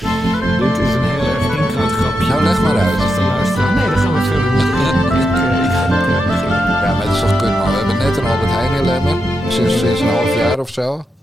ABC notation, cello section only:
X:1
M:6/8
L:1/16
Q:3/8=102
K:Flyd
V:1 name="Cello section" clef=bass
F,,2 F,,2 F,,2 F,,2 F,,2 F,,2 | E,,2 E,,2 E,,2 E,,2 E,,2 E,,2 | ^F,,2 F,,2 F,,2 F,,2 F,,2 F,,2 | G,,2 G,,2 G,,2 G,,2 G,,2 G,,2 |
F,,2 F,,2 F,,2 F,,2 F,,2 F,,2 | F,,2 F,,2 F,,2 F,,2 F,,2 F,,2 | G,,2 G,,2 G,,2 G,,2 G,,2 G,,2 | F,,2 F,,2 F,,2 F,,2 F,,2 F,,2 |
A,3 B, C2 D6 |]